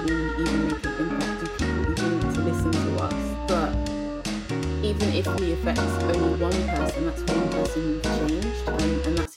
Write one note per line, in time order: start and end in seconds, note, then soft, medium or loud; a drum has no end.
0.08 0.66 A#1 medium
0.08 0.73 A#4 medium
0.08 kick soft
0.08 ride medium
0.46 0.68 G#3 medium
0.46 0.68 C#4 medium
0.46 0.69 D4 medium
0.46 snare medium
0.46 hi-hat pedal medium
0.46 ride medium
0.70 0.77 A#1 soft
0.70 0.77 A4 medium
0.70 ride soft
0.83 1.55 F1 medium
0.83 1.23 G#4 medium
0.83 kick soft
0.83 ride medium
1.10 1.21 G#3 medium
1.10 1.21 C#4 medium
1.10 1.21 D4 medium
1.20 1.58 G#4 medium
1.20 snare medium
1.20 hi-hat pedal medium
1.20 ride medium
1.45 ride soft
1.58 1.94 D#2 medium
1.58 1.82 D#3 medium
1.58 1.82 A#3 medium
1.58 1.83 C#4 medium
1.58 1.83 F#4 medium
1.58 1.96 A#4 medium
1.58 kick soft
1.58 snare soft
1.58 ride medium
1.84 kick soft
1.96 2.32 A#2 medium
1.96 2.34 F#4 medium
1.96 snare medium
1.96 hi-hat pedal medium
1.96 ride medium
2.21 2.71 D#3 medium
2.21 2.71 A#3 medium
2.21 2.71 C#4 medium
2.21 kick medium
2.21 ride soft
2.34 3.07 F#2 medium
2.34 2.72 F4 medium
2.34 kick soft
2.34 ride medium
2.59 kick soft
2.73 2.95 D#3 medium
2.73 2.96 A#3 soft
2.73 2.96 C#4 medium
2.73 3.00 D#4 medium
2.73 2.96 F#4 medium
2.73 snare medium
2.73 hi-hat pedal soft
2.73 ride medium
2.98 4.21 D4 medium
2.98 ride soft
3.11 3.83 A#1 medium
3.11 3.33 G#3 medium
3.11 3.33 C#4 medium
3.11 3.33 D4 medium
3.11 kick soft
3.11 ride medium
3.48 4.07 G#3 medium
3.48 4.07 D4 medium
3.48 snare medium
3.48 hi-hat pedal soft
3.48 ride medium
3.73 kick soft
3.86 4.45 F1 medium
3.86 kick soft
3.86 ride medium
4.25 snare medium
4.25 hi-hat pedal medium
4.25 ride medium
4.49 4.61 A#2 medium
4.49 4.98 D#3 medium
4.49 4.98 C#4 medium
4.49 4.99 F#4 medium
4.49 4.99 A#4 medium
4.49 ride soft
4.62 4.99 D#2 medium
4.62 kick soft
4.62 ride medium
5.00 5.37 F#2 medium
5.00 kick soft
5.00 snare medium
5.00 hi-hat pedal soft
5.00 ride medium
5.24 5.37 D#3 medium
5.24 5.38 F#3 medium
5.24 5.38 A#3 medium
5.24 5.38 C#4 medium
5.24 5.38 F4 medium
5.24 ride soft
5.38 5.75 C#2 medium
5.38 5.64 F#4 medium
5.38 kick soft
5.38 ride medium
5.63 5.79 A#3 medium
5.76 6.13 F2 medium
5.76 6.34 D#3 medium
5.76 6.35 A#3 medium
5.76 6.01 C#4 medium
5.76 6.35 C#4 medium
5.76 6.35 F4 medium
5.76 6.35 F#4 medium
5.76 kick soft
5.76 snare medium
5.76 hi-hat pedal medium
5.76 ride medium
6.00 6.14 F4 medium
6.00 ride soft
6.14 6.51 D#2 medium
6.14 6.39 F#4 medium
6.14 kick soft
6.14 ride medium
6.41 6.53 A#4 medium
6.51 6.89 C#2 medium
6.51 6.66 C#5 medium
6.51 kick soft
6.51 snare medium
6.51 hi-hat pedal medium
6.51 ride medium
6.68 6.79 F5 medium
6.76 6.89 D#3 medium
6.76 6.90 F#3 medium
6.76 6.90 A#3 medium
6.76 6.90 C#4 medium
6.76 ride soft
6.80 6.90 F4 medium
6.80 6.91 D#5 medium
6.89 7.27 A#1 medium
6.89 kick soft
6.89 ride medium
6.94 7.16 C#5 medium
7.17 7.29 F4 soft
7.27 7.65 F#1 medium
7.27 7.66 D#3 medium
7.27 7.66 F#3 medium
7.27 7.66 A#3 medium
7.27 7.66 C#4 medium
7.27 7.67 F4 medium
7.27 7.53 A#4 medium
7.27 kick soft
7.27 snare medium
7.27 hi-hat pedal medium
7.27 ride medium
7.52 7.66 C#5 loud
7.52 ride soft
7.65 8.02 G#1 medium
7.65 8.03 B4 medium
7.65 kick soft
7.65 ride medium
8.04 8.41 A#1 medium
8.04 8.26 D#3 medium
8.04 8.26 G#3 medium
8.04 8.26 A#3 medium
8.04 8.26 B3 medium
8.04 8.27 F#4 medium
8.04 kick soft
8.04 snare medium
8.04 hi-hat pedal medium
8.04 ride medium
8.28 ride soft
8.41 8.78 B1 medium
8.41 8.78 G#4 medium
8.41 kick soft
8.41 ride medium
8.67 8.79 D#3 medium
8.67 8.79 G#3 medium
8.67 8.79 A#3 medium
8.67 8.79 B3 medium
8.67 8.79 F#4 medium
8.79 9.16 C#2 medium
8.79 9.16 B4 medium
8.79 kick soft
8.79 snare medium
8.79 hi-hat pedal medium
8.79 ride medium
9.04 ride soft
9.17 9.26 D#2 medium
9.17 9.26 A#4 medium
9.17 kick soft
9.17 ride medium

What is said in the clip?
Will we even make an impact? Do people even want to listen to us? But even if we affect only one person that's one person we've changed and and that's